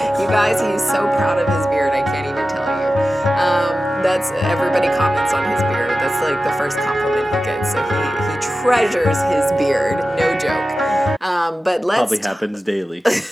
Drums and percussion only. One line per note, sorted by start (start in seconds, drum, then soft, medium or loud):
0.29 tabla tin medium
0.29 tabla ge medium
0.58 tabla te medium
0.88 tabla na medium
1.18 tabla tin medium
1.18 tabla ge medium
1.48 tabla na loud
1.48 tabla ge medium
2.06 tabla tin medium
2.06 tabla ge medium
2.35 tabla te medium
2.65 tabla na medium
2.95 tabla tin medium
2.95 tabla ge medium
3.24 tabla tin loud
3.24 tabla ge medium
3.83 tabla na medium
4.41 tabla na medium
4.41 tabla ge medium
4.71 tabla te medium
5.00 tabla tin medium
5.00 tabla ge medium
5.58 tabla tin medium
5.58 tabla ge medium
6.16 tabla te medium
6.46 tabla te medium
6.74 tabla tin medium
7.04 tabla na medium
7.32 tabla na medium
7.32 tabla ge medium
7.61 tabla ge medium
7.90 tabla na medium
7.90 tabla ge medium
8.19 tabla ge medium
8.47 tabla te medium
8.62 tabla te medium
8.76 tabla ke medium
8.91 tabla te medium
9.05 tabla tin loud
9.05 tabla ge loud
9.62 tabla te medium
9.77 tabla te medium
9.91 tabla ke medium
10.05 tabla te medium
10.20 tabla ke medium
10.48 tabla ke medium
10.77 tabla na medium
11.06 tabla tin loud
11.06 tabla ge medium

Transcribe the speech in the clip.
You guys, he's so proud of his beard, I can't even tell you. Um, that's everybody comments on his beard. That's like the first compliment he gets. So he he treasures his beard, no joke. Um, but let's Probably happens daily.